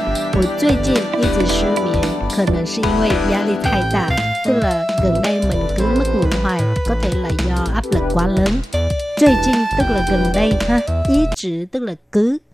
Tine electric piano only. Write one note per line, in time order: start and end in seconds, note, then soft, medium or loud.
0.00 0.25 G3 medium
0.00 0.25 B3 medium
0.00 0.25 D4 medium
0.00 0.25 E4 medium
0.00 0.25 B4 medium
1.22 1.46 G3 loud
1.22 1.46 B3 medium
1.22 1.46 D4 medium
1.22 1.46 E4 medium
1.22 1.46 B4 loud
1.49 2.39 G3 loud
1.49 2.39 B3 medium
1.49 2.39 D4 medium
1.49 2.39 E4 medium
1.49 2.39 A4 loud
2.83 3.03 G3 loud
2.83 3.03 B3 loud
2.83 3.03 D4 loud
2.83 3.03 E4 loud
2.83 3.03 B4 loud
3.10 3.30 G3 loud
3.10 3.30 B3 loud
3.10 3.30 D4 loud
3.10 3.30 E4 loud
3.10 3.30 B4 loud